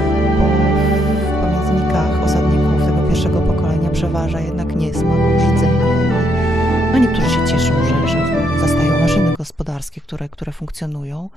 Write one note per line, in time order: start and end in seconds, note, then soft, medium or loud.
0.00 1.09 D2 medium
0.00 4.70 D2 medium
0.00 2.45 D3 soft
0.00 1.23 G3 medium
0.00 1.22 A3 medium
0.00 1.23 D4 medium
0.00 1.24 G4 medium
0.00 1.25 G4 medium
0.00 4.33 D5 medium
0.00 1.21 G5 medium
0.00 1.24 G5 medium
0.31 2.77 D4 soft
0.61 1.84 A4 soft
0.92 3.39 D5 soft
1.22 1.82 D2 medium
1.22 3.73 F#3 soft
1.22 4.70 A3 soft
1.22 4.70 D4 medium
1.22 3.71 F#4 medium
1.22 3.72 F#4 soft
1.22 3.72 F#5 soft
1.22 3.68 F#5 soft
1.22 3.69 A5 soft
1.54 4.01 D6 soft
1.85 2.48 E2 soft
1.85 3.07 A4 soft
2.16 4.63 A3 soft
2.47 3.11 D2 medium
2.47 4.99 D3 soft
2.78 6.68 D4 soft
3.08 3.72 F#2 medium
3.08 4.33 A4 soft
3.41 5.52 D5 soft
3.70 4.34 E2 medium
3.70 4.99 A5 soft
4.02 6.09 D6 soft
4.33 4.95 D2 soft
4.33 5.00 A4 soft
4.64 5.00 A3 soft
4.94 5.98 E1 medium
4.94 5.98 E2 medium
4.94 5.02 E3 medium
4.94 7.22 E3 soft
4.94 5.79 G3 medium
4.94 5.02 D4 soft
4.94 5.82 G4 medium
4.94 5.85 G4 medium
4.94 6.07 B4 medium
4.94 5.84 G5 medium
4.94 5.80 G5 medium
5.23 7.50 G3 soft
5.53 5.62 E3 soft
5.53 5.62 D4 soft
5.53 6.95 D5 soft
5.81 6.12 B3 medium
5.81 6.12 B4 medium
5.81 6.13 B4 medium
5.81 6.66 E5 soft
5.81 6.11 B5 medium
5.81 6.15 B5 medium
6.10 7.11 E1 medium
6.10 7.10 E2 medium
6.10 6.19 E3 soft
6.10 7.24 A3 medium
6.10 6.19 D4 soft
6.10 7.24 G4 medium
6.10 7.23 A4 medium
6.10 7.23 A5 medium
6.10 7.25 A5 medium
6.10 8.33 D6 soft
6.39 8.60 G5 soft
6.67 6.77 E3 soft
6.67 6.77 D4 soft
6.67 8.05 E5 soft
6.96 7.78 D5 soft
7.21 8.22 E1 medium
7.21 8.21 E2 medium
7.21 9.35 E3 soft
7.21 7.33 E3 soft
7.21 7.80 B3 medium
7.21 7.33 D4 soft
7.21 8.34 E4 medium
7.21 7.79 B4 medium
7.21 7.80 B4 medium
7.21 7.78 B5 medium
7.21 7.84 B5 medium
7.51 9.35 G3 soft
7.77 7.88 E3 soft
7.77 8.08 C4 medium
7.77 7.87 D4 soft
7.77 8.06 C5 medium
7.77 8.08 C5 medium
7.77 9.14 D5 soft
7.77 8.06 C6 medium
7.83 8.08 C6 medium
8.04 8.34 E5 medium
8.04 8.88 E5 soft
8.04 8.36 E5 medium
8.04 8.34 E6 medium
8.09 8.35 E4 medium
8.09 8.35 E6 medium
8.33 9.30 E1 medium
8.33 9.29 E2 medium
8.33 8.43 E3 soft
8.33 8.88 D4 soft
8.33 8.43 D4 soft
8.33 9.35 D5 medium
8.33 9.35 D6 soft
8.33 9.35 D6 medium
8.37 9.35 D4 medium
8.61 9.35 G5 soft
8.88 8.96 E3 soft
8.88 9.35 B3 medium
8.88 8.97 D4 medium
8.88 9.35 E5 soft